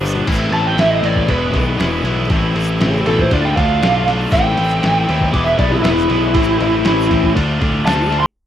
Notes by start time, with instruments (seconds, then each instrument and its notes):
Already playing: picked electric bass G1
0.01 distorted electric guitar G2 D3 G3 B3 D4 G4
0.25 picked electric bass A1, distorted electric guitar A2 E3 A3 C4 E4, kick, crash, ride
0.51 picked electric bass A1, distorted electric guitar A2 E3 A3 C4 E4, lead electric guitar A5, ride
0.67 lead electric guitar G5
0.76 picked electric bass A1, distorted electric guitar A2 E3 A3 C4 E4, lead electric guitar E5, snare, ride
0.90 lead electric guitar D#5
1.01 picked electric bass A1, distorted electric guitar A2 E3 A3 C4 E4, ride
1.06 lead electric guitar D5
1.16 kick
1.26 picked electric bass E1, distorted electric guitar E2 B2 E3 G#3 B3 E4, kick, ride
1.31 lead electric guitar B4
1.52 picked electric bass B1, distorted electric guitar E2 B2 E3 G#3 B3 E4, kick, ride
1.76 picked electric bass E1, distorted electric guitar E2 B2 E3 G#3 B3 E4, ride
1.81 snare
2.03 picked electric bass B1, distorted electric guitar E2 B2 E3 G#3 B3 E4, ride
2.30 picked electric bass A1, distorted electric guitar A2 E3 A3 C4 E4, kick, ride
2.54 picked electric bass A1, distorted electric guitar A2 E3 A3 C4 E4, ride
2.80 picked electric bass A1, distorted electric guitar A2 E3 A3 C4 E4, snare, ride
3.05 picked electric bass A1, distorted electric guitar A2 E3 A3 C4 E4, lead electric guitar A4, ride
3.19 lead electric guitar C5, kick
3.31 picked electric bass D2, distorted electric guitar D3 A3 D4 F4, lead electric guitar D5, kick, ride
3.45 lead electric guitar G5
3.56 picked electric bass D2, distorted electric guitar D3 A3 D4 F4, lead electric guitar F5, kick, ride
3.82 picked electric bass B1, distorted electric guitar D3 A3 D4 F4, snare, ride
4.07 distorted electric guitar D3 A3 D4 F4, snare, ride
4.32 picked electric bass A1, distorted electric guitar A2 E3 A3 C4 E4, lead electric guitar G5, kick, ride
4.57 picked electric bass A1, distorted electric guitar A2 E3 A3 C4 E4, ride
4.83 picked electric bass A1, distorted electric guitar A2 E3 A3 C4 E4, snare, ride
5.08 picked electric bass D#2, distorted electric guitar A2 E3 A3 C4 E4, ride
5.21 kick
5.33 picked electric bass E1, distorted electric guitar E2 B2 E3 G#3 B3 E4, lead electric guitar D6, kick, ride
5.44 lead electric guitar E5
5.57 picked electric bass B1, distorted electric guitar E2 B2 E3 G#3 B3 E4, lead electric guitar D5, kick, ride
5.72 lead electric guitar E4
5.81 picked electric bass E1, distorted electric guitar E2 B2 E3 G#3 B3 E4, lead electric guitar E4, snare, ride
6.09 picked electric bass B1, distorted electric guitar E2 B2 E3 G#3 B3 E4, ride
6.33 picked electric bass A1, distorted electric guitar A2 E3 A3 C4 E4, kick, ride
6.58 picked electric bass A1, distorted electric guitar A2 E3 A3 C4 E4, ride
6.84 picked electric bass A1, distorted electric guitar A2 E3 A3 C4 E4, snare, ride
7.08 picked electric bass A1, distorted electric guitar A2 E3 A3 C4 E4, kick, ride
7.24 kick
7.33 picked electric bass D2, distorted electric guitar D3 A3 D4 F4, kick, ride
7.58 picked electric bass D2, distorted electric guitar D3 A3 D4 F4, kick, ride
7.85 picked electric bass D2, distorted electric guitar D3 A3 D4 F4, lead electric guitar A5, snare, ride
8.10 distorted electric guitar D3 A3 D4 F4, ride
8.20 lead electric guitar C6